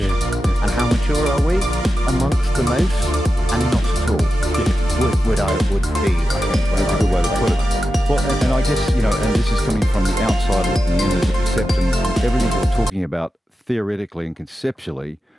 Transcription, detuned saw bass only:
0, 0, Header, 1, 2, 480
1, 0, Start_track
1, 0, Tempo, 468750
1, 454, Time_signature, 4, 2, 24, 8
1, 13209, End_track
2, 0, Start_track
2, 0, Title_t, "Detuned saw bass"
2, 0, Program_c, 0, 39
2, 214, Note_on_c, 0, 34, 92
2, 403, Note_off_c, 0, 34, 0
2, 694, Note_on_c, 0, 34, 99
2, 883, Note_off_c, 0, 34, 0
2, 1173, Note_on_c, 0, 34, 93
2, 1363, Note_off_c, 0, 34, 0
2, 1533, Note_on_c, 0, 34, 83
2, 1628, Note_off_c, 0, 34, 0
2, 1653, Note_on_c, 0, 34, 106
2, 1842, Note_off_c, 0, 34, 0
2, 2133, Note_on_c, 0, 34, 92
2, 2323, Note_off_c, 0, 34, 0
2, 2613, Note_on_c, 0, 38, 100
2, 2802, Note_off_c, 0, 38, 0
2, 3093, Note_on_c, 0, 38, 91
2, 3283, Note_off_c, 0, 38, 0
2, 3453, Note_on_c, 0, 38, 82
2, 3548, Note_off_c, 0, 38, 0
2, 3573, Note_on_c, 0, 38, 107
2, 3763, Note_off_c, 0, 38, 0
2, 4053, Note_on_c, 0, 38, 92
2, 4243, Note_off_c, 0, 38, 0
2, 4534, Note_on_c, 0, 38, 98
2, 4723, Note_off_c, 0, 38, 0
2, 5013, Note_on_c, 0, 38, 92
2, 5203, Note_off_c, 0, 38, 0
2, 5374, Note_on_c, 0, 38, 83
2, 5468, Note_off_c, 0, 38, 0
2, 5495, Note_on_c, 0, 38, 106
2, 5684, Note_off_c, 0, 38, 0
2, 5975, Note_on_c, 0, 38, 95
2, 6163, Note_off_c, 0, 38, 0
2, 6454, Note_on_c, 0, 31, 99
2, 6643, Note_off_c, 0, 31, 0
2, 6934, Note_on_c, 0, 31, 94
2, 7123, Note_off_c, 0, 31, 0
2, 7294, Note_on_c, 0, 31, 82
2, 7388, Note_off_c, 0, 31, 0
2, 7414, Note_on_c, 0, 31, 106
2, 7603, Note_off_c, 0, 31, 0
2, 7895, Note_on_c, 0, 31, 93
2, 8083, Note_off_c, 0, 31, 0
2, 8374, Note_on_c, 0, 31, 99
2, 8563, Note_off_c, 0, 31, 0
2, 8854, Note_on_c, 0, 31, 91
2, 9043, Note_off_c, 0, 31, 0
2, 9214, Note_on_c, 0, 31, 83
2, 9309, Note_off_c, 0, 31, 0
2, 9334, Note_on_c, 0, 31, 107
2, 9523, Note_off_c, 0, 31, 0
2, 9814, Note_on_c, 0, 31, 92
2, 10003, Note_off_c, 0, 31, 0
2, 10294, Note_on_c, 0, 29, 101
2, 10483, Note_off_c, 0, 29, 0
2, 10774, Note_on_c, 0, 29, 92
2, 10963, Note_off_c, 0, 29, 0
2, 11134, Note_on_c, 0, 29, 84
2, 11229, Note_off_c, 0, 29, 0
2, 11254, Note_on_c, 0, 29, 107
2, 11443, Note_off_c, 0, 29, 0
2, 11734, Note_on_c, 0, 29, 95
2, 11923, Note_off_c, 0, 29, 0
2, 12214, Note_on_c, 0, 29, 100
2, 12403, Note_off_c, 0, 29, 0
2, 12694, Note_on_c, 0, 29, 91
2, 12883, Note_off_c, 0, 29, 0
2, 13054, Note_on_c, 0, 29, 83
2, 13148, Note_off_c, 0, 29, 0
2, 13174, Note_on_c, 0, 29, 106
2, 13209, Note_off_c, 0, 29, 0
2, 13209, End_track
0, 0, End_of_file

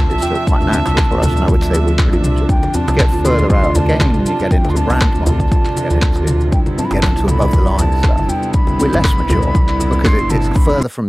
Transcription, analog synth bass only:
0, 0, Header, 1, 2, 480
1, 0, Start_track
1, 0, Tempo, 504202
1, 452, Time_signature, 4, 2, 24, 8
1, 10307, End_track
2, 0, Start_track
2, 0, Title_t, "Analog synth bass"
2, 0, Program_c, 0, 38
2, 99, Note_on_c, 0, 36, 92
2, 191, Note_off_c, 0, 36, 0
2, 580, Note_on_c, 0, 38, 95
2, 774, Note_off_c, 0, 38, 0
2, 817, Note_on_c, 0, 36, 102
2, 1013, Note_off_c, 0, 36, 0
2, 1057, Note_on_c, 0, 38, 100
2, 1379, Note_off_c, 0, 38, 0
2, 1410, Note_on_c, 0, 38, 98
2, 1982, Note_off_c, 0, 38, 0
2, 2021, Note_on_c, 0, 33, 106
2, 2131, Note_on_c, 0, 36, 101
2, 2145, Note_off_c, 0, 33, 0
2, 2332, Note_off_c, 0, 36, 0
2, 2372, Note_on_c, 0, 38, 97
2, 2477, Note_off_c, 0, 38, 0
2, 2742, Note_on_c, 0, 36, 105
2, 2936, Note_off_c, 0, 36, 0
2, 2981, Note_on_c, 0, 38, 102
2, 3301, Note_off_c, 0, 38, 0
2, 3333, Note_on_c, 0, 38, 102
2, 3904, Note_off_c, 0, 38, 0
2, 3940, Note_on_c, 0, 36, 98
2, 4032, Note_off_c, 0, 36, 0
2, 4419, Note_on_c, 0, 38, 94
2, 4614, Note_off_c, 0, 38, 0
2, 4659, Note_on_c, 0, 36, 100
2, 4854, Note_off_c, 0, 36, 0
2, 4901, Note_on_c, 0, 38, 100
2, 5221, Note_off_c, 0, 38, 0
2, 5622, Note_on_c, 0, 38, 93
2, 6181, Note_off_c, 0, 38, 0
2, 6212, Note_on_c, 0, 36, 101
2, 6317, Note_off_c, 0, 36, 0
2, 6579, Note_on_c, 0, 31, 97
2, 6774, Note_off_c, 0, 31, 0
2, 6819, Note_on_c, 0, 36, 105
2, 7139, Note_off_c, 0, 36, 0
2, 7171, Note_on_c, 0, 36, 102
2, 7743, Note_off_c, 0, 36, 0
2, 7782, Note_on_c, 0, 31, 93
2, 7873, Note_off_c, 0, 31, 0
2, 8261, Note_on_c, 0, 36, 94
2, 8455, Note_off_c, 0, 36, 0
2, 8502, Note_on_c, 0, 31, 103
2, 8695, Note_off_c, 0, 31, 0
2, 8741, Note_on_c, 0, 36, 100
2, 9061, Note_off_c, 0, 36, 0
2, 9090, Note_on_c, 0, 36, 92
2, 9663, Note_off_c, 0, 36, 0
2, 9700, Note_on_c, 0, 31, 109
2, 9792, Note_off_c, 0, 31, 0
2, 9811, Note_on_c, 0, 31, 96
2, 10012, Note_off_c, 0, 31, 0
2, 10050, Note_on_c, 0, 36, 100
2, 10156, Note_off_c, 0, 36, 0
2, 10307, End_track
0, 0, End_of_file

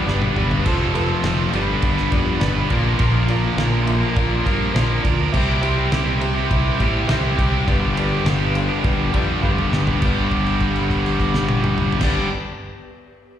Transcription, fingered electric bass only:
0, 0, Header, 1, 2, 480
1, 0, Start_track
1, 0, Tempo, 584226
1, 547, Time_signature, 4, 2, 24, 8
1, 11006, End_track
2, 0, Start_track
2, 0, Title_t, "Fingered electric bass"
2, 0, Program_c, 0, 33
2, 55, Note_on_c, 0, 31, 85
2, 242, Note_off_c, 0, 31, 0
2, 295, Note_on_c, 0, 31, 83
2, 482, Note_off_c, 0, 31, 0
2, 541, Note_on_c, 0, 29, 87
2, 908, Note_off_c, 0, 29, 0
2, 1012, Note_on_c, 0, 29, 87
2, 1200, Note_off_c, 0, 29, 0
2, 1257, Note_on_c, 0, 31, 84
2, 1443, Note_off_c, 0, 31, 0
2, 1501, Note_on_c, 0, 31, 93
2, 1685, Note_off_c, 0, 31, 0
2, 1744, Note_on_c, 0, 41, 84
2, 1927, Note_off_c, 0, 41, 0
2, 1985, Note_on_c, 0, 31, 89
2, 2168, Note_off_c, 0, 31, 0
2, 2225, Note_on_c, 0, 34, 91
2, 2408, Note_off_c, 0, 34, 0
2, 2463, Note_on_c, 0, 34, 93
2, 2829, Note_off_c, 0, 34, 0
2, 2936, Note_on_c, 0, 34, 89
2, 3305, Note_off_c, 0, 34, 0
2, 3423, Note_on_c, 0, 34, 94
2, 3607, Note_off_c, 0, 34, 0
2, 3661, Note_on_c, 0, 43, 86
2, 3845, Note_off_c, 0, 43, 0
2, 3900, Note_on_c, 0, 34, 91
2, 4084, Note_off_c, 0, 34, 0
2, 4142, Note_on_c, 0, 38, 92
2, 4325, Note_off_c, 0, 38, 0
2, 4387, Note_on_c, 0, 36, 93
2, 4751, Note_off_c, 0, 36, 0
2, 4868, Note_on_c, 0, 36, 92
2, 5232, Note_off_c, 0, 36, 0
2, 5348, Note_on_c, 0, 36, 95
2, 5529, Note_off_c, 0, 36, 0
2, 5585, Note_on_c, 0, 45, 86
2, 5767, Note_off_c, 0, 45, 0
2, 5824, Note_on_c, 0, 36, 86
2, 6007, Note_off_c, 0, 36, 0
2, 6066, Note_on_c, 0, 36, 92
2, 6248, Note_off_c, 0, 36, 0
2, 6306, Note_on_c, 0, 31, 90
2, 6671, Note_off_c, 0, 31, 0
2, 6775, Note_on_c, 0, 31, 90
2, 7144, Note_off_c, 0, 31, 0
2, 7264, Note_on_c, 0, 31, 89
2, 7447, Note_off_c, 0, 31, 0
2, 7510, Note_on_c, 0, 41, 83
2, 7691, Note_off_c, 0, 41, 0
2, 7749, Note_on_c, 0, 31, 83
2, 7931, Note_off_c, 0, 31, 0
2, 7981, Note_on_c, 0, 31, 88
2, 8166, Note_off_c, 0, 31, 0
2, 8234, Note_on_c, 0, 31, 91
2, 9774, Note_off_c, 0, 31, 0
2, 9871, Note_on_c, 0, 31, 92
2, 10068, Note_off_c, 0, 31, 0
2, 11006, End_track
0, 0, End_of_file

